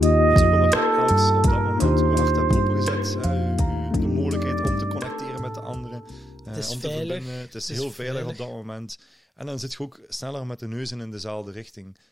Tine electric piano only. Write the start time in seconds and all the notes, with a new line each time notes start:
Already playing: A#3 D#4 F4 G4
1.77 A#3 D4 D#4
1.83 F4 G4
3.24 F5
3.60 A#5
3.91 A3 C4
3.95 D4 D#4 F4
4.05 G4
6.07 A#3 C4 D4
6.12 F4 G4